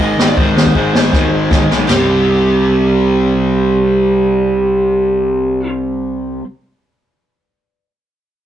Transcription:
0.00 0.14 G#1 medium
0.00 0.18 G#2 medium
0.00 0.18 D#3 medium
0.00 0.19 G#3 medium
0.00 0.28 D#5 loud
0.18 0.33 G#1 medium
0.18 0.37 G#2 medium
0.18 0.37 D#3 medium
0.18 0.38 G#3 medium
0.18 snare loud
0.28 0.37 D5 medium
0.37 0.52 G#1 medium
0.37 0.75 G#2 medium
0.37 0.75 D#3 loud
0.37 0.76 G#3 loud
0.37 1.70 C5 medium
0.37 kick loud
0.37 open hi-hat medium
0.56 0.71 G#1 medium
0.56 snare loud
0.66 kick medium
0.75 0.90 G#1 medium
0.75 0.94 G#2 medium
0.75 0.94 D#3 medium
0.75 0.95 G#3 medium
0.75 kick medium
0.75 open hi-hat medium
0.94 1.09 G#1 medium
0.94 1.13 G#2 medium
0.94 1.13 D#3 medium
0.94 1.14 G#3 medium
0.94 snare loud
1.13 1.28 D#2 medium
1.13 1.50 G#2 medium
1.13 1.51 D#3 medium
1.13 1.51 G#3 loud
1.13 kick loud
1.13 snare medium
1.32 1.47 G#1 medium
1.51 1.66 G#1 medium
1.51 1.69 G#2 medium
1.51 1.70 D#3 medium
1.51 1.70 G#3 medium
1.51 kick loud
1.51 snare medium
1.69 1.85 B1 medium
1.69 1.88 G#2 medium
1.69 1.88 D#3 medium
1.69 1.89 G#3 medium
1.69 snare medium
1.89 6.40 C2 medium
1.89 6.43 C3 medium
1.89 6.45 G3 medium
1.89 6.45 C4 loud
1.89 5.70 G4 medium
1.89 snare medium
1.89 floor tom medium
1.89 china medium

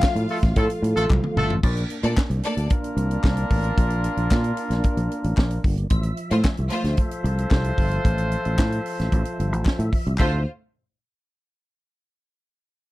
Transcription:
0.00 1.59 F3 medium
0.00 1.59 A3 medium
0.00 1.32 F4 loud
0.00 1.59 F4 medium
0.00 1.32 F5 loud
0.00 kick loud
0.00 snare loud
0.00 clap loud
0.07 0.60 E5 medium
0.16 0.26 A2 medium
0.16 closed hi-hat medium
0.29 0.38 A3 medium
0.29 0.38 F4 medium
0.29 0.38 A4 medium
0.29 open hi-hat medium
0.43 0.53 A1 medium
0.43 kick loud
0.43 snare soft
0.43 closed hi-hat soft
0.56 0.66 A2 loud
0.56 0.65 A3 medium
0.56 0.65 F4 medium
0.56 0.65 A4 medium
0.56 kick loud
0.56 closed hi-hat medium
0.61 1.35 A4 medium
0.70 closed hi-hat medium
0.82 0.92 A2 loud
0.82 closed hi-hat medium
0.96 1.06 A1 medium
0.96 1.05 A3 loud
0.96 1.05 F4 medium
0.96 1.05 A4 loud
0.96 closed hi-hat soft
1.10 1.20 C2 medium
1.10 kick loud
1.10 clap medium
1.10 high tom medium
1.24 mid tom medium
1.36 1.46 G1 loud
1.36 1.54 A3 loud
1.36 1.53 F4 loud
1.36 1.53 A4 loud
1.36 mid tom loud
1.50 1.60 A1 medium
1.50 floor tom loud
1.63 1.83 A#1 loud
1.63 5.87 A#3 medium
1.63 5.87 D4 medium
1.63 kick loud
1.63 crash loud
1.77 closed hi-hat medium
1.90 closed hi-hat medium
2.03 2.13 A#2 medium
2.03 2.15 A#3 medium
2.03 2.15 A4 medium
2.03 2.15 D5 loud
2.03 closed hi-hat soft
2.17 kick loud
2.17 snare loud
2.17 clap loud
2.30 2.40 C2 medium
2.30 closed hi-hat soft
2.43 2.67 A#3 loud
2.43 2.66 A4 medium
2.43 2.67 D5 loud
2.43 closed hi-hat medium
2.57 2.67 D2 medium
2.57 closed hi-hat soft
2.70 5.61 D4 medium
2.70 5.61 F4 medium
2.70 5.61 A#4 medium
2.70 kick loud
2.70 closed hi-hat medium
2.84 closed hi-hat soft
2.97 3.16 C2 medium
2.97 closed hi-hat medium
3.11 closed hi-hat medium
3.24 3.43 C2 loud
3.24 kick loud
3.24 snare loud
3.24 clap medium
3.37 closed hi-hat soft
3.50 3.70 A1 loud
3.50 kick loud
3.50 open hi-hat medium
3.64 closed hi-hat soft
3.77 4.07 A#1 loud
3.77 kick loud
3.77 closed hi-hat loud
3.90 closed hi-hat medium
4.04 closed hi-hat medium
4.17 4.27 A#1 medium
4.17 closed hi-hat soft
4.31 4.51 A#2 medium
4.31 kick loud
4.31 snare loud
4.31 clap loud
4.44 closed hi-hat soft
4.57 closed hi-hat medium
4.70 4.80 A#1 medium
4.70 snare soft
4.70 closed hi-hat soft
4.84 kick loud
4.84 closed hi-hat medium
4.97 5.07 A#1 medium
4.97 closed hi-hat soft
5.11 closed hi-hat medium
5.24 5.34 A1 medium
5.24 closed hi-hat soft
5.37 5.57 A#1 loud
5.37 kick loud
5.37 snare loud
5.37 clap medium
5.51 closed hi-hat medium
5.64 5.84 G1 medium
5.64 kick loud
5.64 open hi-hat medium
5.77 closed hi-hat soft
5.90 6.11 A1 loud
5.90 10.15 F3 medium
5.90 10.15 E5 medium
5.90 kick loud
5.90 closed hi-hat medium
6.03 closed hi-hat medium
6.17 closed hi-hat soft
6.31 6.41 A2 loud
6.31 6.42 A3 loud
6.31 6.42 F4 loud
6.31 6.43 C5 loud
6.31 closed hi-hat soft
6.44 kick loud
6.44 snare loud
6.44 clap loud
6.57 6.68 C2 medium
6.57 closed hi-hat soft
6.70 6.94 A3 loud
6.70 6.93 F4 loud
6.70 6.94 C5 loud
6.70 closed hi-hat medium
6.84 6.94 D2 medium
6.84 snare soft
6.84 closed hi-hat medium
6.97 9.88 F4 medium
6.97 9.88 A4 medium
6.97 9.88 C5 loud
6.97 kick loud
6.97 closed hi-hat medium
7.11 closed hi-hat medium
7.24 7.44 C2 loud
7.24 closed hi-hat medium
7.38 closed hi-hat soft
7.51 7.71 C2 loud
7.51 kick loud
7.51 snare loud
7.51 clap medium
7.64 closed hi-hat medium
7.78 7.98 G1 medium
7.78 kick medium
7.78 open hi-hat medium
7.91 closed hi-hat soft
8.05 8.34 A1 loud
8.05 kick loud
8.05 closed hi-hat medium
8.18 closed hi-hat medium
8.32 closed hi-hat medium
8.45 8.55 A1 medium
8.45 closed hi-hat soft
8.59 8.78 A2 loud
8.59 kick loud
8.59 snare loud
8.59 clap loud
8.72 closed hi-hat soft
8.86 open hi-hat medium
9.00 9.09 A1 medium
9.00 snare soft
9.00 closed hi-hat soft
9.12 9.22 A1 loud
9.12 kick loud
9.12 closed hi-hat medium
9.25 closed hi-hat medium
9.40 9.52 G1 medium
9.40 closed hi-hat medium
9.52 9.62 A1 medium
9.52 closed hi-hat soft
9.65 kick loud
9.65 snare loud
9.65 clap medium
9.79 9.89 A2 loud
9.79 closed hi-hat medium
9.93 kick loud
9.93 open hi-hat medium
10.07 10.16 C2 medium
10.07 closed hi-hat soft
10.18 10.44 D2 loud
10.18 10.44 D3 medium
10.18 10.44 A3 medium
10.18 10.38 A3 medium
10.18 10.44 C4 medium
10.18 10.44 E4 medium
10.18 10.44 F4 medium
10.18 10.38 F4 medium
10.18 10.44 C5 loud
10.18 10.38 C5 medium
10.18 kick loud
10.18 clap medium
10.18 crash medium

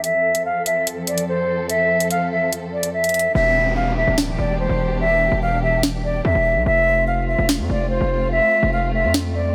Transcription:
0.04 3.32 F2 medium
0.04 3.32 F3 medium
0.04 3.32 C4 medium
0.04 3.32 A4 medium
0.04 0.43 E5 loud
0.04 closed hi-hat medium
0.35 closed hi-hat medium
0.45 0.65 F5 medium
0.66 0.86 E5 medium
0.66 closed hi-hat medium
0.87 closed hi-hat medium
1.07 1.27 D5 medium
1.07 closed hi-hat medium
1.18 closed hi-hat medium
1.28 1.67 C5 medium
1.69 2.08 E5 loud
1.69 closed hi-hat medium
2.00 closed hi-hat medium
2.11 2.30 F5 medium
2.11 closed hi-hat medium
2.32 2.51 E5 medium
2.53 closed hi-hat medium
2.73 2.92 D5 medium
2.83 closed hi-hat medium
2.93 3.32 E5 medium
3.04 closed hi-hat medium
3.09 closed hi-hat medium
3.14 closed hi-hat medium
3.19 closed hi-hat medium
3.35 4.04 E1 loud
3.35 6.63 B2 medium
3.35 6.63 E3 medium
3.35 6.63 D4 medium
3.35 6.63 G4 medium
3.35 3.74 E5 loud
3.35 downlifter medium
3.76 3.96 F5 medium
3.97 4.17 E5 medium
4.07 4.37 D1 loud
4.18 snare loud
4.38 4.68 E1 loud
4.38 4.58 D5 medium
4.59 4.98 C5 medium
4.69 5.29 E1 loud
5.00 5.39 E5 loud
5.32 6.21 E1 loud
5.42 5.62 F5 medium
5.63 5.82 E5 medium
5.83 snare loud
6.04 6.24 D5 medium
6.25 6.35 E2 loud
6.25 6.64 E5 loud
6.35 6.57 E1 loud
6.56 6.65 B1 loud
6.66 7.36 F1 loud
6.66 9.55 A3 medium
6.66 9.55 C4 medium
6.66 9.55 F4 medium
6.66 7.05 E5 loud
7.07 7.27 F5 medium
7.28 7.48 E5 medium
7.38 7.61 E1 loud
7.49 snare loud
7.59 7.69 F2 loud
7.70 7.99 F1 loud
7.70 7.89 D5 medium
7.90 8.29 C5 medium
8.01 8.40 F1 loud
8.32 8.70 E5 loud
8.63 9.05 F1 loud
8.73 8.93 F5 medium
8.94 9.13 E5 medium
9.04 9.53 F2 medium
9.14 snare loud
9.35 9.55 D5 medium

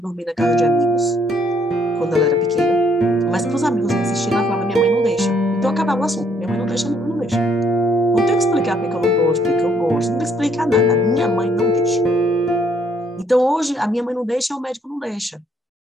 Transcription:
0.38 2.99 A#2 medium
0.38 2.14 F4 medium
1.29 2.15 G4 medium
1.70 3.88 F3 soft
2.15 3.45 A4 medium
2.58 3.88 F4 medium
3.01 3.82 A#2 medium
3.44 3.82 C4 soft
3.89 6.47 A#2 medium
3.89 4.30 G4 medium
4.31 4.74 G4 medium
4.75 7.33 A#4 medium
5.18 7.28 G3 medium
5.62 7.28 D#4 soft
6.48 7.31 A#2 medium
7.32 9.88 A#2 medium
7.32 9.04 F4 medium
8.17 9.03 G4 medium
8.59 12.05 F3 medium
9.03 10.32 A4 medium
9.45 11.17 F4 medium
9.90 10.70 A#2 medium
10.72 13.22 A#2 medium
10.72 11.58 A4 medium
11.18 12.46 F4 medium
11.59 13.22 A4 medium
12.05 13.22 F3 soft
12.48 13.22 F4 soft

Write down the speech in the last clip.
dormir na casa de amigos, quando ela era pequena, mas para os amigos não insistirem, ela falava: minha mãe não deixa. Então acabava o assunto. Minha mãe não deixa, minha mãe não deixa. Não tenho que explicar porque eu não gosto, porque eu gosto. Não tenho que explicar nada. A minha mãe não deixa. Então hoje, a minha mãe não deixa, o médico não deixa.